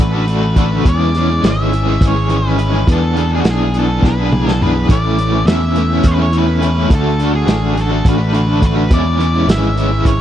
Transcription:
Already playing: A3 D4 F#4 A4
0.00 A1 B4
0.13 D4 F#4 A4
0.28 A3 D4 F#4 A4, closed hi-hat
0.42 D4 F#4 A4
0.56 D3 A3 D4 F#4 A4, kick, closed hi-hat
0.60 B4
0.71 D4 F#4 A4
0.85 E2 E3 G#3 C#4 G#4 D5, kick, closed hi-hat
1.15 E3 G#3 C#4 G#4, snare, closed hi-hat
1.30 G#3 C#4 G#4
1.44 G#1 E3 G#3 C#4 G#4, snare, closed hi-hat
1.48 E5
1.72 E3 G#3 C#4 G#4, closed hi-hat
1.87 G#3 C#4 G#4
2.01 G#1, kick, snare, closed hi-hat
2.08 C#5
2.15 G#3 C#4 G#4
2.29 E3 G#3 C#4 G#4, closed hi-hat
2.37 B4
2.43 G#3 C#4 G#4
2.58 E3 G#3 C#4, closed hi-hat
2.73 G#3 C#4 G#4
2.87 E2 E3 B3 D4 G#4, kick, closed hi-hat
2.93 A4
3.16 E3 B3 D4 G#4, closed hi-hat
3.31 B3 D4 G#4
3.35 G#4
3.40 F#4
3.44 B1 E3 B3, snare, closed hi-hat
3.50 G#4
3.73 E3 B3 D4 G#4, closed hi-hat
3.79 A4
3.89 D4 G#4
4.02 B1 B4, kick, snare
4.17 B3 D4 G#4
4.32 E3 B3 D4 G#4, mid tom
4.47 B3 D4 G#4 A4, snare
4.61 E3 B3 D4 G#4 B4, floor tom
4.75 B3 D4 G#4
4.89 A1 A2 E3 A3 C#4 E4 D5, kick, closed hi-hat
5.18 E3 C#4 E4, closed hi-hat
5.32 A3 C#4 E4
5.45 E2 A2 E3 A3 C#4 E5, snare, closed hi-hat
5.50 E4
5.75 E3 A3 C#4 E4, closed hi-hat
5.91 A3 C#4 E4
6.03 E2, kick, closed hi-hat
6.08 B4 C#5
6.19 A3 C#4 E4 C#5
6.32 E3 A3 C#4 E4, closed hi-hat
6.38 B4
6.47 C#4 E4
6.61 A2 E3 A3 C#4 E4, closed hi-hat
6.75 A3 C#4 E4
6.90 D2 D3 A3 D4 F#4, kick, closed hi-hat
6.95 A4
7.19 D3 A3 D4 F#4, closed hi-hat
7.33 A3 D4 F#4 G#4
7.47 A1 D3 A3 D4 F#4, snare, closed hi-hat
7.75 D3 A3 D4 F#4, snare, closed hi-hat
7.81 A4
7.91 A3 D4 F#4
8.05 A1 B4, kick, closed hi-hat
8.18 A3 D4 F#4
8.32 D3 A3 D4 F#4, closed hi-hat
8.47 A3 D4 F#4
8.61 D3 A3 D4 F#4, kick, closed hi-hat
8.66 B4
8.75 A3 D4 F#4
8.90 E2 E3 G#3 C#4 E4 D5, kick, closed hi-hat
9.19 E3 G#3 C#4 E4, closed hi-hat
9.33 G#3 C#4 E4
9.47 G#1 E3 G#3 C#4 E4 E5, snare, closed hi-hat
9.76 E3 G#3 C#4 E4, closed hi-hat
9.91 G#3 C#4 E4
10.05 G#1 C#5, kick, closed hi-hat

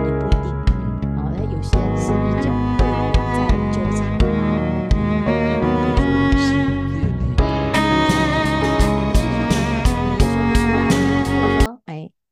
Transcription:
Already playing: C#2 G#2 G#3 C#4 E4 G#4 A#4
0.32 C#2, kick
0.67 B1, kick
1.02 C#2
1.38 F#1
1.73 G#1 G#2 D#3 F#3 B3 D#4 F#4 G#4, kick
2.08 G#1 B3 D#4 F#4 G#4
2.12 G#3
2.38 C#4
2.44 G#1 B3
2.79 G#1 B3 D#4 F#4 G#4, kick
3.14 G#1 B3, kick
3.49 F#1 G#3, kick
3.85 G#1
4.19 D#2 A#2 G#3 A#3 D#4 F#4 A#4, kick
4.57 F#3
4.91 D#2 G#3, kick
5.26 D#2 A#3 D#4 F#4 C#5
5.62 D#2 F#3 B3 D#4 F#4 A#4
5.97 F#1 C#3 A#3 C#4 F#4 A#4, kick
6.32 F#1, kick
6.68 F#1, high tom
7.03 B1, mid tom
7.21 floor tom
7.37 C#2 G#2 C#4 D#4 E4 G#4 D#5 C#6 D#6, kick, crash
7.74 C#2 D#4, closed hi-hat
7.91 E3 C#4 D#4 F#4
8.08 C#2, snare, closed hi-hat
8.44 C#2, closed hi-hat
8.61 C#4 D#4 E4 G#4, snare
8.79 C#2 G#3, kick, closed hi-hat
9.15 B1 A#3, kick, closed hi-hat
9.50 C#2, snare, closed hi-hat
9.85 E1 B3, kick, closed hi-hat
10.20 F#1 C#3 A#3 C#4 F#4 G#4 F#5 A#5 C#6, kick, closed hi-hat
10.55 F#1, kick, closed hi-hat
10.72 A#3 C#4 F#4 G#4
10.90 F#1 C#4, snare, closed hi-hat
11.25 F#1 C#4, closed hi-hat
11.42 A#3 C#4 F#4 G#4
11.60 F#1, kick, closed hi-hat

